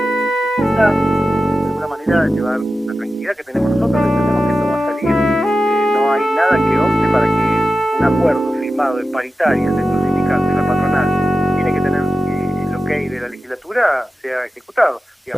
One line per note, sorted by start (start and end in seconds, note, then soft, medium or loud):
0.00 0.25 A3 medium
0.00 0.26 C#4 medium
0.00 0.26 E4 medium
0.00 0.26 G#4 medium
0.00 0.26 B4 medium
0.00 0.63 B4 loud
0.58 1.87 F#1 loud
0.58 1.73 A3 medium
0.58 1.74 C#4 medium
0.58 1.74 E4 medium
0.58 1.74 C#5 medium
0.58 1.74 G#5 medium
0.62 2.08 A4 medium
2.06 2.35 G#1 loud
2.06 3.22 A3 medium
2.06 3.22 C#4 medium
2.06 3.22 E4 medium
2.06 3.22 G#4 medium
2.06 3.23 B4 medium
3.55 4.84 B1 loud
3.55 4.70 A3 medium
3.55 4.70 D4 medium
3.55 4.70 E4 medium
3.55 4.70 F#4 medium
3.55 4.71 C#5 medium
3.94 5.00 D4 medium
5.02 5.32 C#2 medium
5.02 6.18 A3 medium
5.02 6.18 D4 medium
5.02 6.19 E4 medium
5.02 5.45 E4 medium
5.02 6.19 F#4 medium
5.02 6.19 B4 medium
5.43 6.19 G#4 loud
6.17 8.75 A4 loud
6.50 7.80 A1 loud
6.50 7.66 C4 medium
6.50 7.67 D4 medium
6.50 7.67 E4 medium
6.50 7.67 G4 medium
6.50 7.67 B4 medium
7.99 8.28 B1 medium
7.99 9.15 C4 medium
7.99 9.15 D4 medium
7.99 9.15 E4 medium
7.99 9.15 G4 medium
7.99 8.08 B4 medium
8.07 9.19 C5 medium
9.45 13.20 F#1 medium
9.45 13.37 A3 medium
9.45 13.39 C#4 medium
9.45 13.40 E4 medium
9.45 13.21 F#4 medium
9.50 13.42 G#4 medium
9.50 13.43 B4 medium